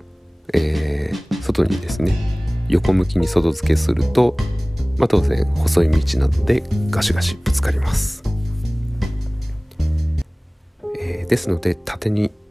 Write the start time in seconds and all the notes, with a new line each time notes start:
0.55 snare
0.74 snare
1.12 snare
1.31 snare
1.70 snare
1.89 floor tom
2.08 G#1, crash
2.28 closed hi-hat
2.47 A#1, closed hi-hat
2.84 G#1, kick, cross-stick, closed hi-hat
3.03 closed hi-hat
3.24 closed hi-hat
3.63 D#2, closed hi-hat
3.81 closed hi-hat
4.01 C2, closed hi-hat
4.20 closed hi-hat
4.39 G#1, kick, cross-stick, closed hi-hat
4.59 closed hi-hat
4.77 C2, closed hi-hat
4.97 closed hi-hat
5.15 C#2, closed hi-hat
5.36 closed hi-hat
5.55 D#2, closed hi-hat
5.93 C#2, kick, cross-stick, closed hi-hat
6.12 closed hi-hat
6.33 closed hi-hat
6.51 closed hi-hat
6.71 G#2, closed hi-hat
6.89 closed hi-hat
7.09 F2, closed hi-hat
7.28 cross-stick, closed hi-hat
7.46 C#2, kick, cross-stick, closed hi-hat
7.67 closed hi-hat
7.85 G1, closed hi-hat
8.24 G#1, closed hi-hat
8.45 closed hi-hat
8.64 A#1, closed hi-hat
9.02 G#1, kick, cross-stick, closed hi-hat
9.21 closed hi-hat
9.42 closed hi-hat
9.79 D#2, closed hi-hat
9.98 closed hi-hat
10.18 C2, closed hi-hat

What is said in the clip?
えー、外にですね横向きに外付けするとまあ、当然細い道などでガシガシぶつかります、えー、ですので縦に